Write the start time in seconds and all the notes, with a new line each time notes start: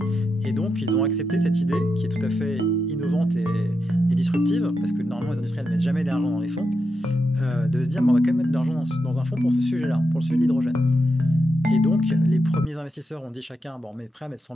0.01 A2
0.45 A3
0.88 E4
1.30 F3
1.73 A2
2.16 A3
2.60 E4
3.03 F3
3.46 A#2
3.90 F3
4.34 D4
4.77 G#3
5.21 A#2
5.66 F3
6.12 D4
6.58 G#3
7.04 C3
7.51 E3
7.98 B3
8.44 E3
8.91 C3
9.37 B3
9.84 E3
10.30 B3
10.75 C3
11.20 E3
11.65 A3
12.10 E3
12.54 C3